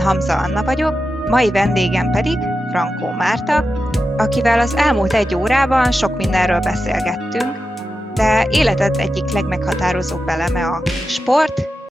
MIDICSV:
0, 0, Header, 1, 7, 480
1, 0, Start_track
1, 0, Key_signature, 4, "minor"
1, 0, Tempo, 769231
1, 1020, Time_signature, 6, 3, 24, 8
1, 7417, End_track
2, 0, Start_track
2, 0, Title_t, "Soft synth lead"
2, 0, Program_c, 0, 80
2, 0, Note_on_c, 0, 73, 92
2, 330, Note_on_c, 0, 75, 99
2, 340, Note_off_c, 0, 73, 0
2, 1035, Note_off_c, 0, 75, 0
2, 1041, Note_on_c, 0, 78, 102
2, 2195, Note_on_c, 0, 73, 64
2, 2205, Note_off_c, 0, 78, 0
2, 2246, Note_on_c, 0, 71, 83
2, 2255, Note_off_c, 0, 73, 0
2, 2479, Note_on_c, 0, 73, 86
2, 2488, Note_off_c, 0, 71, 0
2, 3203, Note_on_c, 0, 75, 93
2, 3212, Note_off_c, 0, 73, 0
2, 3911, Note_off_c, 0, 75, 0
2, 3926, Note_on_c, 0, 78, 100
2, 5088, Note_off_c, 0, 78, 0
2, 5116, Note_on_c, 0, 72, 75
2, 5365, Note_on_c, 0, 73, 81
2, 5374, Note_off_c, 0, 72, 0
2, 6086, Note_on_c, 0, 71, 76
2, 6095, Note_off_c, 0, 73, 0
2, 6756, Note_on_c, 0, 72, 51
2, 6765, Note_off_c, 0, 71, 0
2, 6802, Note_on_c, 0, 73, 83
2, 6811, Note_off_c, 0, 72, 0
2, 7417, Note_off_c, 0, 73, 0
2, 7417, End_track
3, 0, Start_track
3, 0, Title_t, "Tine electric piano"
3, 0, Program_c, 1, 4
3, 0, Control_c, 1, 64, 127
3, 0, Note_on_c, 1, 49, 51
3, 0, Note_on_c, 1, 61, 47
3, 0, Note_on_c, 1, 71, 50
3, 0, Note_on_c, 1, 73, 59
3, 0, Note_on_c, 1, 75, 47
3, 987, Note_off_c, 1, 49, 0
3, 993, Note_off_c, 1, 61, 0
3, 999, Note_off_c, 1, 71, 0
3, 1003, Note_on_c, 1, 47, 47
3, 1005, Note_off_c, 1, 75, 0
3, 1011, Note_off_c, 1, 73, 0
3, 1013, Note_on_c, 1, 54, 48
3, 1023, Note_on_c, 1, 57, 46
3, 1029, Control_c, 1, 64, 0
3, 1031, Note_on_c, 1, 61, 45
3, 1040, Note_on_c, 1, 68, 45
3, 1050, Note_on_c, 1, 74, 47
3, 1075, Note_off_c, 1, 74, 0
3, 1090, Note_on_c, 1, 75, 57
3, 1146, Control_c, 1, 64, 127
3, 2427, Note_off_c, 1, 47, 0
3, 2432, Note_off_c, 1, 54, 0
3, 2436, Note_off_c, 1, 57, 0
3, 2441, Note_off_c, 1, 61, 0
3, 2442, Note_on_c, 1, 49, 47
3, 2445, Note_off_c, 1, 68, 0
3, 2454, Note_on_c, 1, 61, 43
3, 2465, Note_on_c, 1, 71, 51
3, 2469, Control_c, 1, 64, 0
3, 2470, Note_off_c, 1, 75, 0
3, 2476, Note_on_c, 1, 75, 47
3, 2488, Note_on_c, 1, 73, 57
3, 2568, Control_c, 1, 64, 127
3, 3866, Note_off_c, 1, 49, 0
3, 3872, Note_off_c, 1, 61, 0
3, 3877, Note_off_c, 1, 71, 0
3, 3881, Note_on_c, 1, 56, 52
3, 3883, Note_off_c, 1, 75, 0
3, 3889, Note_off_c, 1, 73, 0
3, 3891, Note_on_c, 1, 68, 50
3, 3902, Note_on_c, 1, 72, 47
3, 3907, Control_c, 1, 64, 0
3, 3914, Note_on_c, 1, 75, 46
3, 3927, Note_on_c, 1, 78, 60
3, 4036, Control_c, 1, 64, 127
3, 5305, Note_off_c, 1, 56, 0
3, 5310, Note_off_c, 1, 68, 0
3, 5316, Note_off_c, 1, 72, 0
3, 5320, Note_on_c, 1, 49, 54
3, 5322, Note_off_c, 1, 75, 0
3, 5328, Note_off_c, 1, 78, 0
3, 5333, Note_on_c, 1, 61, 50
3, 5344, Note_on_c, 1, 71, 53
3, 5348, Control_c, 1, 64, 0
3, 5355, Note_on_c, 1, 75, 52
3, 5366, Note_on_c, 1, 73, 61
3, 5444, Control_c, 1, 64, 127
3, 6745, Note_off_c, 1, 49, 0
3, 6752, Note_off_c, 1, 61, 0
3, 6757, Note_off_c, 1, 71, 0
3, 6763, Note_off_c, 1, 75, 0
3, 6768, Note_off_c, 1, 73, 0
3, 6788, Control_c, 1, 64, 0
3, 7417, End_track
4, 0, Start_track
4, 0, Title_t, "Clean electric guitar"
4, 0, Program_c, 2, 27
4, 0, Note_on_c, 2, 49, 61
4, 0, Note_on_c, 2, 59, 49
4, 57, Note_on_c, 2, 61, 50
4, 183, Note_off_c, 2, 61, 0
4, 183, Note_on_c, 2, 63, 42
4, 296, Note_off_c, 2, 59, 0
4, 298, Note_on_c, 2, 59, 50
4, 538, Note_on_c, 2, 52, 45
4, 778, Note_off_c, 2, 59, 0
4, 780, Note_on_c, 2, 59, 44
4, 1019, Note_off_c, 2, 49, 0
4, 1025, Note_on_c, 2, 47, 66
4, 1067, Note_off_c, 2, 52, 0
4, 1069, Note_off_c, 2, 63, 0
4, 1264, Note_on_c, 2, 63, 48
4, 1502, Note_on_c, 2, 68, 51
4, 1736, Note_off_c, 2, 63, 0
4, 1738, Note_on_c, 2, 61, 47
4, 1757, Note_off_c, 2, 59, 0
4, 1863, Note_off_c, 2, 61, 0
4, 1863, Note_on_c, 2, 63, 41
4, 1978, Note_on_c, 2, 57, 45
4, 2218, Note_off_c, 2, 63, 0
4, 2221, Note_on_c, 2, 61, 46
4, 2340, Note_off_c, 2, 61, 0
4, 2340, Note_on_c, 2, 63, 40
4, 2451, Note_off_c, 2, 47, 0
4, 2454, Note_on_c, 2, 49, 59
4, 2507, Note_off_c, 2, 57, 0
4, 2508, Note_off_c, 2, 63, 0
4, 2698, Note_on_c, 2, 57, 48
4, 2716, Note_off_c, 2, 68, 0
4, 2814, Note_off_c, 2, 57, 0
4, 2814, Note_on_c, 2, 59, 39
4, 2937, Note_on_c, 2, 63, 55
4, 3175, Note_off_c, 2, 59, 0
4, 3177, Note_on_c, 2, 57, 47
4, 3297, Note_off_c, 2, 57, 0
4, 3297, Note_on_c, 2, 59, 44
4, 3420, Note_on_c, 2, 52, 47
4, 3654, Note_off_c, 2, 59, 0
4, 3661, Note_on_c, 2, 59, 45
4, 3895, Note_on_c, 2, 44, 66
4, 3897, Note_off_c, 2, 49, 0
4, 3948, Note_off_c, 2, 52, 0
4, 3949, Note_off_c, 2, 59, 0
4, 4136, Note_on_c, 2, 60, 47
4, 4375, Note_off_c, 2, 63, 0
4, 4377, Note_on_c, 2, 61, 52
4, 4492, Note_off_c, 2, 61, 0
4, 4492, Note_on_c, 2, 63, 48
4, 4607, Note_off_c, 2, 60, 0
4, 4615, Note_on_c, 2, 60, 49
4, 4857, Note_on_c, 2, 54, 45
4, 5087, Note_off_c, 2, 60, 0
4, 5095, Note_on_c, 2, 60, 45
4, 5332, Note_on_c, 2, 49, 63
4, 5338, Note_off_c, 2, 44, 0
4, 5384, Note_off_c, 2, 63, 0
4, 5385, Note_off_c, 2, 60, 0
4, 5386, Note_off_c, 2, 54, 0
4, 5573, Note_on_c, 2, 59, 46
4, 5815, Note_on_c, 2, 63, 53
4, 6055, Note_off_c, 2, 59, 0
4, 6058, Note_on_c, 2, 57, 48
4, 6177, Note_off_c, 2, 57, 0
4, 6177, Note_on_c, 2, 59, 43
4, 6295, Note_on_c, 2, 52, 45
4, 6533, Note_off_c, 2, 59, 0
4, 6541, Note_on_c, 2, 59, 46
4, 6776, Note_off_c, 2, 49, 0
4, 6826, Note_off_c, 2, 52, 0
4, 7140, Note_off_c, 2, 59, 0
4, 7140, Note_off_c, 2, 63, 0
4, 7417, End_track
5, 0, Start_track
5, 0, Title_t, "Upright bass"
5, 0, Program_c, 3, 32
5, 0, Note_on_c, 3, 37, 87
5, 760, Note_off_c, 3, 37, 0
5, 793, Note_on_c, 3, 34, 75
5, 1003, Note_off_c, 3, 34, 0
5, 1031, Note_on_c, 3, 35, 88
5, 1481, Note_off_c, 3, 35, 0
5, 2231, Note_on_c, 3, 36, 73
5, 2442, Note_off_c, 3, 36, 0
5, 2466, Note_on_c, 3, 37, 82
5, 3662, Note_off_c, 3, 37, 0
5, 3662, Note_on_c, 3, 31, 78
5, 3877, Note_off_c, 3, 31, 0
5, 3903, Note_on_c, 3, 32, 74
5, 4356, Note_off_c, 3, 32, 0
5, 5102, Note_on_c, 3, 36, 65
5, 5317, Note_off_c, 3, 36, 0
5, 5343, Note_on_c, 3, 37, 84
5, 6543, Note_off_c, 3, 37, 0
5, 6543, Note_on_c, 3, 34, 74
5, 6758, Note_off_c, 3, 34, 0
5, 7417, End_track
6, 0, Start_track
6, 0, Title_t, "Muted upright bass strokes"
6, 1512, Note_on_c, 9, 29, 34
6, 1574, Note_off_c, 9, 29, 0
6, 4395, Note_on_c, 9, 29, 36
6, 4458, Note_off_c, 9, 29, 0
6, 7417, End_track
7, 0, Start_track
7, 0, Title_t, "Drums"
7, 2459, Note_on_c, 9, 36, 92
7, 2460, Note_on_c, 9, 42, 57
7, 2521, Note_off_c, 9, 36, 0
7, 2522, Note_off_c, 9, 42, 0
7, 2702, Note_on_c, 9, 42, 42
7, 2765, Note_off_c, 9, 42, 0
7, 2936, Note_on_c, 9, 42, 40
7, 2999, Note_off_c, 9, 42, 0
7, 3184, Note_on_c, 9, 42, 49
7, 3187, Note_on_c, 9, 37, 93
7, 3247, Note_off_c, 9, 42, 0
7, 3249, Note_off_c, 9, 37, 0
7, 3414, Note_on_c, 9, 42, 36
7, 3476, Note_off_c, 9, 42, 0
7, 3651, Note_on_c, 9, 42, 48
7, 3655, Note_on_c, 9, 36, 66
7, 3713, Note_off_c, 9, 42, 0
7, 3718, Note_off_c, 9, 36, 0
7, 3893, Note_on_c, 9, 42, 58
7, 3896, Note_on_c, 9, 36, 92
7, 3955, Note_off_c, 9, 42, 0
7, 3958, Note_off_c, 9, 36, 0
7, 4139, Note_on_c, 9, 42, 43
7, 4201, Note_off_c, 9, 42, 0
7, 4367, Note_on_c, 9, 42, 42
7, 4429, Note_off_c, 9, 42, 0
7, 4619, Note_on_c, 9, 42, 46
7, 4622, Note_on_c, 9, 37, 89
7, 4682, Note_off_c, 9, 42, 0
7, 4684, Note_off_c, 9, 37, 0
7, 4851, Note_on_c, 9, 42, 38
7, 4913, Note_off_c, 9, 42, 0
7, 5095, Note_on_c, 9, 42, 43
7, 5096, Note_on_c, 9, 36, 68
7, 5158, Note_off_c, 9, 42, 0
7, 5159, Note_off_c, 9, 36, 0
7, 5334, Note_on_c, 9, 42, 64
7, 5336, Note_on_c, 9, 36, 92
7, 5397, Note_off_c, 9, 42, 0
7, 5399, Note_off_c, 9, 36, 0
7, 5582, Note_on_c, 9, 42, 46
7, 5644, Note_off_c, 9, 42, 0
7, 5813, Note_on_c, 9, 42, 45
7, 5876, Note_off_c, 9, 42, 0
7, 6064, Note_on_c, 9, 42, 45
7, 6066, Note_on_c, 9, 37, 88
7, 6126, Note_off_c, 9, 42, 0
7, 6128, Note_off_c, 9, 37, 0
7, 6295, Note_on_c, 9, 42, 40
7, 6357, Note_off_c, 9, 42, 0
7, 6536, Note_on_c, 9, 42, 42
7, 6538, Note_on_c, 9, 36, 64
7, 6599, Note_off_c, 9, 42, 0
7, 6600, Note_off_c, 9, 36, 0
7, 6779, Note_on_c, 9, 36, 85
7, 6785, Note_on_c, 9, 38, 70
7, 6841, Note_off_c, 9, 36, 0
7, 6847, Note_off_c, 9, 38, 0
7, 7417, End_track
0, 0, End_of_file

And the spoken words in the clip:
Hamza Anna vagyok, mai vendégem pedig Frankó Márta, akivel az elmúlt egy órában sok mindenről beszélgettünk, de életed egyik legmeghatározóbb eleme a sport,